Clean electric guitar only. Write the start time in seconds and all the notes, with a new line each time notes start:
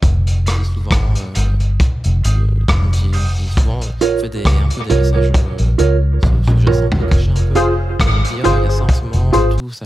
0.46 F4 G#4 C5
1.35 F4 G#4 C5
2.24 F4 G#4 C5
3.13 F4 G#4 C5
4.01 F4 A#4 C#5
4.90 F4 A#4 C#5
5.14 F4 A#4 C#5
5.78 F4 A#4 C#5
6.67 F4 A#4 C#5
7.55 F4 G#4 C5
8.44 F4 G#4 C5
9.33 F4 G#4 C5